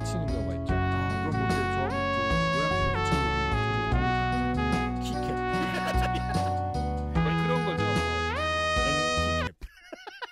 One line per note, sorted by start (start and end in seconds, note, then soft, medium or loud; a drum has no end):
0.00 0.25 A1 medium
0.00 0.95 A3 medium
0.00 0.29 C#4 medium
0.00 1.52 E4 medium
0.00 0.25 G#4 medium
0.00 0.69 G#4 medium
0.09 shaker medium
0.28 0.65 E1 medium
0.28 1.09 C#4 medium
0.28 kick medium
0.28 tambourine soft
0.50 shaker soft
0.69 1.28 F#1 loud
0.69 3.92 F#2 medium
0.69 1.28 F#4 medium
0.69 1.49 F#4 medium
0.69 kick loud
0.69 shaker medium
0.91 shaker medium
1.10 3.51 A3 medium
1.10 tambourine soft
1.31 1.48 A1 medium
1.31 1.93 F#4 medium
1.31 tambourine soft
1.31 shaker medium
1.49 2.67 F#1 loud
1.49 2.70 F#4 medium
1.49 snare loud
1.49 tambourine medium
1.49 shaker medium
1.73 shaker medium
1.90 3.10 C#4 medium
1.90 2.96 C#5 loud
1.90 tambourine medium
2.13 shaker medium
2.30 4.01 E3 medium
2.30 kick loud
2.30 tambourine medium
2.30 shaker medium
2.53 tambourine medium
2.53 shaker medium
2.70 3.08 F#1 loud
2.70 3.91 F#4 medium
2.70 tambourine soft
2.70 shaker soft
2.93 3.56 A4 loud
2.93 shaker soft
3.11 3.48 C#2 medium
3.11 4.01 C#4 medium
3.11 snare loud
3.11 tambourine medium
3.11 shaker medium
3.33 shaker medium
3.52 3.89 A1 medium
3.52 4.01 A3 medium
3.52 3.93 G#4 medium
3.52 kick medium
3.52 tambourine soft
3.52 shaker soft
3.73 shaker soft
3.91 4.51 B1 loud
3.91 7.15 B2 medium
3.91 4.72 F#4 medium
3.91 4.52 F#4 medium
3.91 kick loud
3.91 shaker medium
4.14 shaker soft
4.32 6.74 B3 medium
4.32 tambourine soft
4.54 4.71 D2 loud
4.54 4.87 G#4 medium
4.54 tambourine soft
4.54 shaker medium
4.72 5.90 B1 medium
4.72 5.92 F#4 medium
4.72 snare loud
4.72 tambourine medium
4.72 shaker medium
4.96 shaker medium
5.13 6.33 D4 medium
5.13 6.72 F#4 medium
5.13 tambourine medium
5.37 shaker medium
5.53 7.15 F#3 medium
5.53 tambourine medium
5.53 shaker medium
5.75 tambourine medium
5.75 shaker medium
5.93 6.32 B1 medium
5.93 7.15 F#4 medium
5.93 kick loud
5.93 tambourine soft
5.93 shaker soft
6.16 tambourine soft
6.16 shaker soft
6.34 6.72 F#2 medium
6.34 7.24 D4 medium
6.34 snare loud
6.34 tambourine medium
6.34 shaker medium
6.57 shaker medium
6.74 7.15 D2 loud
6.74 7.55 B3 medium
6.74 tambourine medium
6.74 shaker soft
6.97 shaker soft
7.15 7.74 E2 loud
7.15 9.47 E3 medium
7.15 7.96 G#4 medium
7.15 7.75 G#4 medium
7.15 kick loud
7.15 shaker medium
7.38 tambourine soft
7.38 shaker medium
7.55 8.76 B3 medium
7.55 tambourine medium
7.77 7.95 G#2 medium
7.77 8.39 G#4 loud
7.77 tambourine soft
7.77 shaker medium
7.96 9.14 E2 loud
7.96 9.17 G#4 medium
7.96 snare loud
7.96 tambourine medium
7.96 shaker medium
8.19 shaker medium
8.36 9.47 D#4 medium
8.36 9.43 D#5 loud
8.36 tambourine soft
8.36 shaker medium
8.59 shaker medium
8.76 9.47 B3 medium
8.76 kick medium
8.76 tambourine medium
8.76 shaker medium
8.99 tambourine medium
8.99 shaker medium
9.17 9.47 E2 loud
9.17 9.47 G#4 medium
9.17 tambourine soft
9.39 9.47 B4 loud
9.39 shaker soft